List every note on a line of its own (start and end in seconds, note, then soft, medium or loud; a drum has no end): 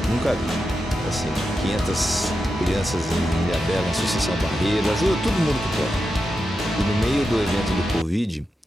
0.00 0.47 E3 loud
0.00 6.99 E4 medium
0.00 3.50 B4 medium
0.00 3.50 G#5 medium
0.00 crash medium
0.04 0.22 E1 medium
0.04 0.47 E2 loud
0.04 0.47 B2 loud
0.04 0.48 G#3 loud
0.04 0.48 B3 loud
0.04 0.49 E4 loud
0.04 kick loud
0.25 0.43 E1 loud
0.25 crash medium
0.47 0.65 E1 loud
0.47 0.69 E2 medium
0.47 0.69 B2 loud
0.47 0.69 E3 medium
0.47 0.69 G#3 medium
0.47 0.70 B3 loud
0.47 0.70 E4 medium
0.47 snare loud
0.47 crash medium
0.69 0.88 E1 medium
0.69 0.90 E2 medium
0.69 0.90 B2 medium
0.69 0.90 E3 loud
0.69 0.90 G#3 loud
0.69 0.91 B3 loud
0.69 0.92 E4 loud
0.69 kick medium
0.69 snare soft
0.69 crash medium
0.91 1.09 A1 loud
0.91 1.34 E2 loud
0.91 1.34 B2 loud
0.91 1.34 E3 loud
0.91 1.34 G#3 loud
0.91 1.35 B3 loud
0.91 1.36 E4 loud
0.91 kick loud
0.91 crash medium
1.13 1.31 E1 medium
1.13 crash medium
1.35 1.53 G#1 medium
1.35 1.56 E2 loud
1.35 1.56 B2 medium
1.35 1.56 E3 medium
1.35 1.56 G#3 medium
1.35 1.56 B3 medium
1.35 1.58 E4 loud
1.35 snare loud
1.35 crash loud
1.57 1.75 E1 loud
1.57 1.78 E2 medium
1.57 1.78 B2 medium
1.57 1.78 E3 medium
1.57 1.78 G#3 medium
1.57 1.78 B3 loud
1.57 1.79 E4 medium
1.57 kick medium
1.57 crash medium
1.78 1.97 E1 loud
1.78 2.21 E2 medium
1.78 2.22 B2 medium
1.78 2.21 E3 loud
1.78 2.21 G#3 loud
1.78 2.22 B3 loud
1.78 2.23 E4 loud
1.78 kick loud
1.78 crash medium
2.01 2.19 E1 loud
2.01 kick medium
2.01 crash medium
2.21 2.41 E1 medium
2.21 2.43 E2 medium
2.21 2.43 B2 medium
2.21 2.43 E3 medium
2.21 2.43 G#3 loud
2.21 2.44 B3 medium
2.21 2.45 E4 medium
2.21 snare loud
2.21 crash medium
2.44 2.62 D2 medium
2.44 2.65 E2 medium
2.44 2.66 B2 medium
2.44 2.65 E3 medium
2.44 2.65 G#3 loud
2.44 2.65 B3 medium
2.44 2.67 E4 loud
2.44 kick loud
2.44 crash medium
2.66 2.84 E1 medium
2.66 3.09 E2 medium
2.66 3.09 B2 medium
2.66 3.09 E3 loud
2.66 3.08 G#3 loud
2.66 3.09 B3 loud
2.66 3.10 E4 loud
2.66 kick loud
2.66 crash medium
2.88 3.06 D2 medium
2.88 crash medium
3.09 3.28 E1 medium
3.09 3.30 E2 medium
3.09 3.31 B2 medium
3.09 3.31 E3 medium
3.09 3.31 G#3 medium
3.09 3.31 B3 medium
3.09 3.33 E4 medium
3.09 snare loud
3.09 crash medium
3.31 3.50 E1 medium
3.31 3.52 E2 medium
3.31 3.52 B2 medium
3.31 3.53 E3 medium
3.31 3.52 G#3 medium
3.31 3.53 B3 medium
3.31 3.55 E4 medium
3.31 kick medium
3.31 crash medium
3.53 3.72 A1 loud
3.53 3.96 A2 loud
3.53 3.97 E3 loud
3.53 3.97 A3 loud
3.53 3.98 C#4 loud
3.53 3.98 E4 loud
3.53 7.00 C#5 medium
3.53 6.99 A5 medium
3.53 kick loud
3.53 crash medium
3.76 3.94 A1 loud
3.76 crash medium
3.96 4.15 A1 medium
3.96 4.18 A2 medium
3.96 4.19 E3 loud
3.96 4.19 A3 medium
3.96 4.20 C#4 loud
3.96 4.20 E4 loud
3.96 snare loud
3.96 crash medium
4.18 4.37 A1 medium
4.18 4.40 A2 medium
4.18 4.41 E3 medium
4.18 4.41 A3 loud
4.18 4.41 C#4 loud
4.18 4.43 E4 loud
4.18 kick loud
4.18 snare soft
4.18 crash medium
4.40 4.59 D2 loud
4.40 4.82 A2 loud
4.40 4.84 E3 loud
4.40 4.84 A3 loud
4.40 4.84 C#4 loud
4.40 4.85 E4 loud
4.40 kick loud
4.40 crash medium
4.62 4.80 A1 medium
4.62 crash medium
4.84 5.02 C#2 medium
4.84 5.05 A2 medium
4.84 5.07 E3 medium
4.84 5.07 A3 medium
4.84 5.07 C#4 medium
4.84 5.08 E4 medium
4.84 snare loud
4.84 crash medium
5.06 5.24 A1 loud
5.06 5.27 A2 medium
5.06 5.29 E3 medium
5.06 5.28 A3 medium
5.06 5.29 C#4 loud
5.06 5.30 E4 medium
5.06 kick loud
5.06 crash medium
5.28 5.46 A1 loud
5.28 5.70 A2 loud
5.28 5.71 E3 loud
5.28 5.71 A3 loud
5.28 5.72 C#4 loud
5.28 5.73 E4 loud
5.28 kick loud
5.28 crash loud
5.50 5.68 A1 loud
5.50 kick medium
5.50 crash medium
5.71 5.90 A1 medium
5.71 5.92 A2 medium
5.71 5.93 E3 medium
5.71 5.93 A3 medium
5.71 5.94 C#4 loud
5.71 5.95 E4 medium
5.71 snare loud
5.71 crash medium
5.93 6.12 F#1 medium
5.93 6.13 A2 loud
5.93 6.15 E3 loud
5.93 6.14 A3 loud
5.93 6.15 C#4 loud
5.93 6.16 E4 loud
5.93 kick loud
5.93 crash medium
6.14 6.33 A1 loud
6.14 6.57 A2 loud
6.14 6.59 E3 loud
6.14 6.59 A3 loud
6.14 6.59 C#4 loud
6.14 6.61 E4 loud
6.14 kick loud
6.14 crash medium
6.37 6.55 F#2 medium
6.37 crash medium
6.59 6.77 A1 medium
6.59 6.79 A2 medium
6.59 6.81 E3 medium
6.59 6.80 A3 medium
6.59 6.81 C#4 medium
6.59 6.82 E4 loud
6.59 snare loud
6.59 crash medium
6.80 7.02 F#1 medium
6.80 7.01 A2 medium
6.80 7.02 E3 medium
6.80 7.02 A3 medium
6.80 7.02 C#4 medium
6.80 7.03 E4 loud
6.80 kick medium
6.80 crash medium
7.01 7.21 E1 loud
7.01 7.45 E2 loud
7.01 7.45 B2 loud
7.01 7.45 E3 loud
7.01 7.46 G#3 loud
7.01 7.46 B3 loud
7.01 8.02 E4 medium
7.01 7.47 E4 loud
7.01 8.02 B4 medium
7.01 8.02 G#5 medium
7.01 kick loud
7.01 crash medium
7.23 7.42 E1 loud
7.23 crash medium
7.45 7.64 E1 medium
7.45 7.68 E2 medium
7.45 7.67 B2 medium
7.45 7.67 E3 medium
7.45 7.68 G#3 loud
7.45 7.68 B3 medium
7.45 7.68 E4 loud
7.45 snare loud
7.45 crash medium
7.67 7.86 E1 medium
7.67 7.90 E2 medium
7.67 7.89 B2 medium
7.67 7.88 E3 medium
7.67 7.89 G#3 loud
7.67 7.89 B3 medium
7.67 7.89 E4 loud
7.67 kick medium
7.67 snare soft
7.67 crash medium
7.88 8.02 A1 loud
7.88 8.02 E2 loud
7.88 8.02 B2 loud
7.88 8.02 E3 loud
7.88 8.02 G#3 loud
7.88 8.02 B3 loud
7.88 8.02 E4 loud
7.88 kick loud
7.88 crash medium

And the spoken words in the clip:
Nunca vi. Assim, 500 crianças em Ilhabela, na Associação Barreira, ajuda todo mundo que pode. E no meio do evento do Covid,